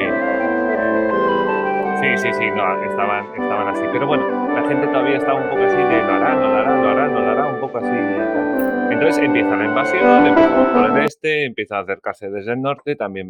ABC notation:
X:1
M:3/4
L:1/16
Q:1/4=164
K:Am
V:1 name="Flute"
e2 f2 g3 e d2 c2 | [K:G] c'2 b2 a2 g2 f2 e2 | e4 d4 z4 | b2 g2 b2 g2 b2 g2 |
f2 a2 f2 a2 f2 a2 | g8 a4 | g4 g4 f2 z2 | g4 g8 |
a2 b2 a4 c'4 | b4 a8 |]
V:2 name="Oboe"
c8 c4 | [K:G] c8 c4 | B4 B4 A2 z2 | d2 B2 d2 B2 d2 B2 |
d2 f2 d2 f2 d2 f2 | d8 e4 | d4 d4 d2 z2 | d4 g8 |
f8 f4- | f4 e8 |]
V:3 name="Clarinet"
E8 E4 | [K:G] G8 G4 | G4 G4 F2 z2 | G2 B2 G2 B2 G2 B2 |
A2 c2 A2 c2 A2 c2 | B8 c4 | G4 G4 A2 z2 | B8 d4- |
d4 c2 B2 A2 c2 | B8 A4 |]
V:4 name="French horn"
C4 B,4 A,4 | [K:G] G,8 G,4 | G,4 G,4 A,2 z2 | B,2 D2 E2 D2 C2 B,2 |
D8- D2 z2 | G2 F2 E2 D2 C4 | C4 B,4 z4 | B,2 D2 E2 D2 C2 B,2 |
D8- D2 z2 | B,2 D2 E2 C2 B,2 A,2 |]
V:5 name="Bassoon" clef=bass
A,,12 | [K:G] E,,4 D,,4 C,,4 | D,,8 D,,2 z2 | G,,12 |
F,,12 | G,,8 C,,4 | D,,8- D,,2 z2 | G,,4 A,,4 G,,4 |
F,,4 G,,4 A,,4 | G,,4 C,4 D,4 |]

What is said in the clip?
han acertado han sido los servicios secretos de Estados Sí, sí, sí, no, estaban, estaban así. Pero bueno, la gente todavía estaba un poco así de lo hará, no lo hará, lo hará, no lo hará, un poco así y tal. Entonces empieza la invasión, empezamos por el este, empiezan a acercarse desde el norte, también